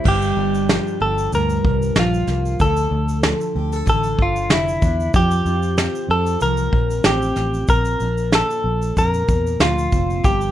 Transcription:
0.00 1.31 G2 medium
0.00 0.12 C3 medium
0.00 0.68 G3 medium
0.00 0.12 C4 medium
0.00 0.12 E4 soft
0.05 0.32 G1 loud
0.05 0.99 G4 medium
0.05 1.01 G4 medium
0.05 kick loud
0.05 crash medium
0.22 shaker medium
0.37 0.77 G1 loud
0.37 3.88 D4 medium
0.54 shaker soft
0.69 1.96 F3 medium
0.69 snare loud
0.69 shaker medium
0.87 shaker soft
1.00 1.27 G1 medium
1.00 2.60 G4 medium
1.00 1.31 A4 medium
1.18 shaker medium
1.32 1.59 D2 medium
1.32 2.67 G2 medium
1.32 1.99 A#4 medium
1.32 shaker medium
1.50 shaker medium
1.64 1.91 C2 medium
1.64 kick loud
1.82 shaker medium
1.96 2.22 A#1 medium
1.96 3.24 F3 medium
1.96 2.63 F4 medium
1.96 snare loud
1.96 shaker medium
2.14 shaker soft
2.27 2.54 C2 loud
2.27 2.67 A#3 medium
2.27 snare soft
2.27 shaker medium
2.45 shaker soft
2.60 2.86 D2 loud
2.60 3.84 D3 medium
2.60 3.55 A4 medium
2.60 3.88 A4 medium
2.60 kick loud
2.60 shaker medium
2.76 shaker medium
2.91 3.32 D2 loud
3.08 shaker soft
3.23 5.13 F3 medium
3.23 snare loud
3.23 shaker medium
3.41 shaker soft
3.55 3.82 D2 medium
3.55 3.73 G4 medium
3.72 5.15 A4 medium
3.72 shaker medium
3.86 4.13 A1 medium
3.86 5.21 D3 medium
3.86 4.21 A4 medium
3.86 kick medium
3.86 shaker medium
4.04 shaker soft
4.19 4.50 G1 medium
4.19 4.52 F4 medium
4.19 kick medium
4.36 shaker medium
4.50 4.76 F1 medium
4.50 5.12 E4 medium
4.50 snare loud
4.50 shaker medium
4.68 shaker soft
4.82 5.09 E2 loud
4.82 5.22 D4 medium
4.82 kick loud
4.82 shaker medium
5.00 shaker soft
5.14 5.40 F2 medium
5.14 6.42 F3 medium
5.14 6.09 G4 medium
5.14 6.11 G4 medium
5.14 kick loud
5.14 shaker medium
5.31 shaker medium
5.45 5.86 F2 loud
5.45 8.02 F4 medium
5.45 shaker soft
5.63 shaker soft
5.78 7.05 C4 medium
5.78 snare loud
5.78 shaker medium
5.95 shaker soft
6.09 6.35 F2 loud
6.09 7.70 G4 medium
6.09 6.42 A4 medium
6.26 shaker medium
6.40 6.68 C2 loud
6.40 9.61 F3 medium
6.40 7.06 A#4 medium
6.40 shaker medium
6.57 shaker medium
6.73 6.99 A#1 medium
6.73 kick medium
6.90 shaker medium
7.04 7.31 A1 medium
7.04 7.37 C4 medium
7.04 7.69 G4 medium
7.04 snare loud
7.04 shaker medium
7.22 shaker soft
7.36 7.63 A1 loud
7.36 8.05 C4 medium
7.36 snare soft
7.36 shaker medium
7.54 shaker soft
7.68 7.95 A#1 loud
7.68 8.96 A#2 medium
7.68 8.35 A#4 loud
7.68 kick loud
7.68 shaker medium
7.85 shaker medium
8.00 8.41 A#1 loud
8.00 10.51 D4 medium
8.00 shaker soft
8.18 shaker soft
8.32 8.98 A4 medium
8.32 snare loud
8.32 shaker medium
8.50 shaker soft
8.64 8.91 A#1 loud
8.82 shaker medium
8.97 9.23 F2 medium
8.97 10.24 A#2 medium
8.97 9.63 A#4 medium
8.97 kick medium
8.97 shaker medium
9.14 shaker medium
9.28 9.55 E2 medium
9.28 kick loud
9.28 shaker medium
9.47 shaker soft
9.60 9.86 D2 medium
9.60 10.51 F3 medium
9.60 10.27 F4 loud
9.60 snare loud
9.60 shaker medium
9.78 shaker soft
9.92 10.19 F1 medium
9.92 10.32 C4 medium
9.92 kick medium
9.92 shaker medium
10.10 shaker soft
10.24 10.51 G1 loud
10.24 10.51 G2 medium
10.24 10.51 G4 medium
10.24 kick loud
10.24 shaker medium
10.41 shaker medium

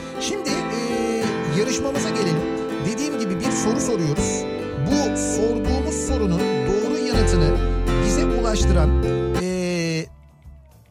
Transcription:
0.00 0.17 E3 soft
0.00 0.17 A3 soft
0.00 0.15 C4 medium
0.00 0.14 G4 medium
0.15 0.46 A3 soft
0.15 0.47 C4 soft
0.15 0.48 G4 soft
0.47 0.91 E3 medium
0.47 0.91 A3 medium
0.47 0.91 C4 medium
0.47 0.89 G4 medium
0.90 1.21 A3 soft
0.90 1.22 C4 soft
0.90 1.22 G4 medium
1.21 1.65 F2 medium
1.21 1.65 C3 medium
1.21 1.65 E3 medium
1.21 1.64 A3 medium
1.21 1.64 C4 medium
1.21 1.62 A4 medium
1.64 1.95 E3 soft
1.64 1.95 A3 soft
1.64 1.95 C4 soft
1.64 1.96 A4 soft
1.95 2.38 F2 medium
1.95 2.38 C3 medium
1.95 2.39 E3 medium
1.95 2.38 A3 medium
1.95 2.37 C4 medium
1.95 2.36 A4 medium
2.37 2.67 E3 soft
2.37 2.69 A3 soft
2.37 2.69 C4 soft
2.37 2.70 A4 soft
2.69 3.12 E3 soft
2.69 3.12 A3 soft
2.69 3.11 C4 soft
2.69 3.10 A4 medium
3.11 3.43 E3 soft
3.11 3.43 A3 soft
3.11 3.44 C4 soft
3.11 3.43 A4 medium
3.43 3.86 F2 medium
3.43 3.87 C3 medium
3.43 3.87 E3 medium
3.43 3.86 A3 medium
3.43 3.85 C4 medium
3.43 3.84 A4 medium
3.85 4.16 E3 soft
3.85 4.16 A3 soft
3.85 4.17 C4 soft
3.85 4.17 A4 soft
4.16 5.62 G1 medium
4.16 4.60 G3 medium
4.16 4.60 B3 medium
4.16 4.59 D4 medium
4.16 4.57 A4 medium
4.59 4.90 B3 soft
4.59 4.90 D4 soft
4.59 4.91 A4 soft
4.90 5.34 G3 medium
4.90 5.34 B3 medium
4.90 5.34 D4 medium
4.90 5.32 A4 medium
5.33 5.64 B3 soft
5.33 5.65 D4 soft
5.33 5.65 A4 soft
5.64 6.06 D2 medium
5.64 6.07 G3 soft
5.64 6.08 B3 medium
5.64 6.07 D4 soft
5.64 6.06 A4 medium
6.07 6.38 D2 medium
6.07 6.38 B3 soft
6.07 6.38 D4 soft
6.07 6.39 A4 soft
6.38 6.81 G3 medium
6.38 6.82 B3 medium
6.38 6.82 D4 medium
6.38 6.80 A4 medium
6.81 7.14 B3 soft
6.81 7.14 D4 soft
6.81 7.13 A4 medium
7.12 8.57 F1 medium
7.12 7.55 F2 medium
7.12 7.56 C3 medium
7.12 7.56 F3 medium
7.12 7.56 C4 medium
7.12 7.55 F4 medium
7.12 7.54 A4 medium
7.55 7.86 F3 soft
7.55 7.87 C4 soft
7.55 7.87 F4 soft
7.55 7.86 A4 soft
7.87 8.29 F2 medium
7.87 8.29 C3 medium
7.87 8.30 F3 medium
7.87 8.30 C4 medium
7.87 8.29 F4 medium
7.87 8.29 A4 medium
8.30 8.59 F3 soft
8.30 8.61 C4 soft
8.30 8.61 F4 soft
8.30 8.61 A4 soft
8.60 9.01 C2 medium
8.60 9.03 F3 soft
8.60 9.04 C4 soft
8.60 9.03 F4 medium
8.60 9.01 A4 medium
9.03 9.33 C2 medium
9.03 9.34 F3 soft
9.03 9.35 C4 soft
9.03 9.35 F4 soft
9.03 9.34 A4 medium
9.34 9.41 F2 medium
9.34 9.41 C3 medium
9.34 9.41 F3 medium
9.34 9.41 C4 medium
9.34 9.41 F4 medium
9.34 9.41 A4 medium

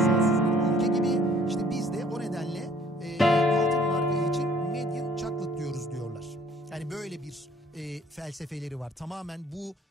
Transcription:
0.00 3.14 D3 soft
0.00 3.14 F3 soft
0.00 1.39 A3 soft
0.00 1.39 F4 soft
3.19 7.16 D3 soft
3.19 7.16 F4 soft
3.19 7.16 A4 soft
3.19 7.17 D5 soft
3.19 7.17 F5 soft

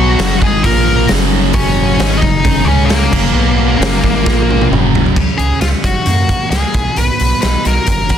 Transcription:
0.00 0.16 B1 loud
0.00 0.19 B2 loud
0.00 0.19 F#3 loud
0.00 0.20 B3 loud
0.00 0.38 F#4 medium
0.00 0.46 F#5 loud
0.19 0.40 F#1 loud
0.19 0.41 F#2 medium
0.19 0.42 C#3 loud
0.19 0.42 F#3 loud
0.19 snare loud
0.19 open hi-hat medium
0.41 0.63 G#1 loud
0.41 0.64 G#2 loud
0.41 0.64 D#3 loud
0.41 0.65 G#3 loud
0.41 0.64 G#4 medium
0.41 kick medium
0.46 0.66 G#5 loud
0.63 1.07 A#1 loud
0.63 1.09 A#2 medium
0.63 1.10 F3 loud
0.63 1.10 A#3 loud
0.63 1.06 A#4 medium
0.63 1.07 A#5 medium
0.63 kick loud
0.63 open hi-hat medium
1.08 1.52 F#1 loud
1.08 1.53 F#2 medium
1.08 1.54 C#3 medium
1.08 1.55 F#3 loud
1.08 snare loud
1.08 open hi-hat medium
1.53 1.97 F#1 medium
1.53 1.99 F#2 loud
1.53 1.99 C#3 medium
1.53 2.00 F#3 loud
1.53 2.19 C#4 medium
1.53 2.24 C#5 loud
1.53 kick loud
1.53 open hi-hat medium
1.99 2.21 G#1 medium
1.99 2.21 G#2 loud
1.99 2.22 D#3 loud
1.99 2.22 G#3 loud
1.99 snare loud
1.99 open hi-hat medium
2.17 2.64 D#4 medium
2.17 2.66 D#5 loud
2.22 2.44 F#1 medium
2.22 2.40 F#2 medium
2.22 2.41 C#3 medium
2.22 kick medium
2.44 2.66 F#1 loud
2.44 2.66 F#2 loud
2.44 2.66 C#3 loud
2.44 2.67 F#3 loud
2.44 kick loud
2.44 open hi-hat medium
2.65 3.09 C#2 medium
2.65 3.12 C#3 medium
2.65 3.12 G#3 loud
2.65 2.89 C#4 medium
2.65 3.12 C#4 loud
2.65 2.85 C#5 medium
2.86 4.64 A#4 medium
2.86 open hi-hat medium
2.90 4.67 A#3 medium
2.90 snare loud
3.12 3.33 F#1 loud
3.12 3.34 F#2 medium
3.12 3.34 C#3 medium
3.12 3.34 F#3 medium
3.12 kick loud
3.12 crash loud
3.34 3.76 B1 loud
3.34 3.79 B2 medium
3.34 3.79 F#3 medium
3.34 3.80 B3 loud
3.80 4.01 F#1 loud
3.80 4.02 F#2 medium
3.80 4.02 C#3 loud
3.80 4.02 F#3 loud
3.80 snare loud
3.80 open hi-hat medium
4.03 4.24 G#1 medium
4.03 4.25 G#2 loud
4.03 4.25 D#3 medium
4.03 4.25 G#3 loud
4.03 kick medium
4.22 4.70 A#2 medium
4.22 4.70 F3 medium
4.22 4.68 A#3 loud
4.22 kick loud
4.27 4.68 A#1 loud
4.27 4.71 A#3 medium
4.27 snare medium
4.51 high tom medium
4.61 high tom medium
4.71 5.13 F#1 loud
4.71 5.15 F#2 medium
4.71 5.16 C#3 medium
4.71 5.16 F#3 medium
4.71 mid tom medium
4.95 floor tom loud
5.06 floor tom medium
5.16 5.30 C#2 medium
5.16 5.84 C#3 medium
5.16 kick loud
5.16 crash medium
5.38 5.52 C#2 medium
5.38 5.61 G#4 medium
5.38 closed hi-hat medium
5.61 5.75 C#2 medium
5.61 5.85 B3 medium
5.61 5.67 F4 medium
5.61 snare medium
5.61 closed hi-hat medium
5.84 5.98 F#1 medium
5.84 6.75 F#2 medium
5.84 6.50 F#4 medium
5.84 kick medium
5.84 closed hi-hat medium
6.06 6.34 F#2 medium
6.06 6.52 A#3 medium
6.06 closed hi-hat medium
6.29 6.75 F#4 medium
6.29 kick medium
6.29 closed hi-hat medium
6.51 6.65 C#2 medium
6.51 6.75 A#3 medium
6.51 6.98 G#4 medium
6.51 snare medium
6.51 closed hi-hat medium
6.74 6.88 B1 medium
6.74 6.97 B2 medium
6.74 kick loud
6.74 closed hi-hat medium
6.96 7.11 B1 medium
6.96 7.88 B2 medium
6.96 7.41 B4 medium
6.96 closed hi-hat medium
7.19 7.34 B1 medium
7.19 closed hi-hat medium
7.42 7.57 B1 medium
7.42 7.87 D#4 medium
7.42 7.65 B4 medium
7.42 snare medium
7.42 closed hi-hat medium
7.65 7.79 B1 medium
7.65 7.87 F#3 medium
7.65 8.17 A#4 medium
7.65 closed hi-hat medium
7.87 8.15 F#1 medium
7.87 8.17 F#2 medium
7.87 kick medium
7.87 closed hi-hat medium
8.09 8.17 F#4 medium
8.09 kick medium
8.09 closed hi-hat medium

